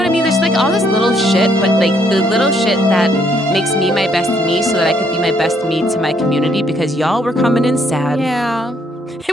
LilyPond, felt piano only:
\new Staff \with { instrumentName = "Felt piano" } { \time 4/4 \key d \minor \tempo 4 = 78 c16 g16 bes16 e16 g'16 bes16 g16 bes16 g16 c''16 bes16 e16 g'16 bes16 g16 bes16 | d16 a16 f'16 a'16 c''16 f'16 a16 f'16 a16 d''16 f'16 a'16 c''16 f'16 a16 f'16 | <d f c'>4. <d f c'>8 r2 | }